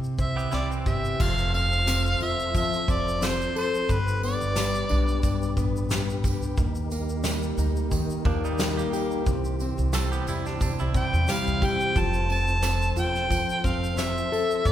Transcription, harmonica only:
0.21 E5
0.54 D5
0.87 E5
1.21 F5
1.54 F5
2.22 E5
2.57 E5
2.91 D5
3.25 C5
3.58 C5
3.92 B4
4.24 D5
10.96 G5
11.31 F5
11.66 G5
12.00 A5
12.31 A5
12.99 G5
13.66 F5
13.99 E5
14.67 D5

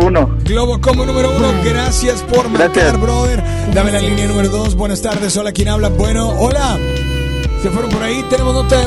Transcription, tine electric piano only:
Already playing: C3 C4 D4 E4 A#4
0.90 D3 D4
0.95 E4 F#4
1.00 C5
3.68 G3 D4
3.73 F4 A4
3.79 C5
5.82 D4 B4
6.06 E4 C5
6.30 F4 D5
6.47 D3 C4
6.53 D4 E4
6.58 B4

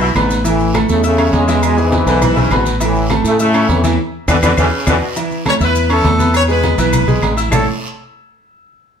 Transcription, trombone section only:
0.46 A2 E3
0.90 C#3 A3
1.05 C#3 A3
1.34 C#3 G#3
1.63 B2 G#3
1.78 G#2 E3
2.81 A2 E3
3.26 C#3 A3
3.41 C#3 A3
3.70 A2 E3
4.30 B2 D3 E3
4.44 B2 D3 E3
4.59 B2 D3 E3
4.89 B2 D3 E3

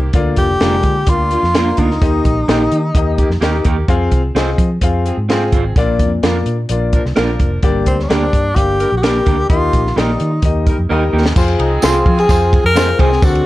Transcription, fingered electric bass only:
0.13 D2
0.37 F1
0.60 F1
0.83 D3
1.07 D2
1.43 F2
1.78 D2
2.02 D#2
2.25 A#1
2.48 A#1
2.72 D#3
2.95 D#2
3.29 F2
3.41 D#2
3.65 D#2
3.89 F2
4.12 C2
4.35 C2
4.58 F3
4.81 F2
5.17 G#2
5.53 G#1
5.76 A#1
6.00 F2
6.23 F2
6.46 A#2
6.70 A#1
7.05 C2
7.17 A#1
7.40 F1
7.63 G1
7.87 D2
8.10 D2
8.33 G2
8.56 G1
8.92 A#1
9.27 D2
9.50 D#2
9.74 A#1
9.97 A#1
10.20 D#3
10.42 D#2
10.78 F2
10.90 D#2
11.13 D#2
11.36 F2
11.59 C2
11.83 C2
12.06 F3
12.29 F2
12.64 F2
12.99 C2
13.23 D2

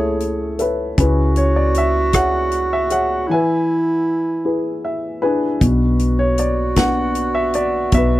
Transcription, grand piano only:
Already playing: A3 C#4 E4 A4 C#5 E5
0.59 A4 B4 C#5 E5
0.98 C#4 E4 G#4 B4
1.37 C#5
1.56 D5
1.78 E5
2.13 G#4 C#5 E5 F#5
2.73 E5
2.90 G#4 C#5 E5 F#5
3.29 E3 E5 G#5
3.34 B4
4.45 E4 G#4 B4
4.85 E5
5.22 D4 E4 G#4 B4 G#5
5.61 B2
6.19 C#5
6.39 D5
6.76 B3 D4 F#4 F#5
7.35 E5
7.55 D5
7.92 B2 E5
7.97 B4

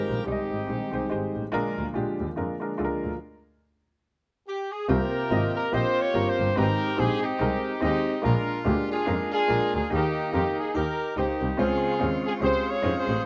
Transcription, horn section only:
Already playing: F4 G4 A#4
0.26 C4 D#4 G4
4.47 G4
4.71 G#4
4.89 F4 G4 A#4
5.54 A#4
5.73 F4 G4 C5
6.02 C#5
6.29 C5
6.57 D#4 G4 A#4
6.99 G#4
7.23 C4 D#4 G4
7.82 C4 D#4 G4
8.24 D4 F4 A#4
8.89 D4 F4 G#4
9.31 D4 F4 G#4
9.74 G#4
9.92 A#3 D#4 G4
10.34 G4
10.58 G#4
10.75 D#4 G4 A#4
11.17 A#3 D#4 G4
11.59 C4 F4 G#4
12.25 G#4
12.42 F4 G#4 C5
12.70 C#5
12.98 C5

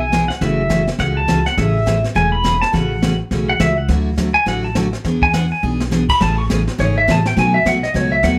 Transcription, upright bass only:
Already playing: B1
0.41 F#1
0.99 C#2
1.57 A1
2.15 E1
2.74 A1
3.31 B1
3.60 C#2
3.88 D2
4.46 A1
5.04 E2
5.63 B1
6.21 A1
6.79 G#1
7.08 A1
7.37 B1
7.65 B1
7.94 C#2
8.23 D#2

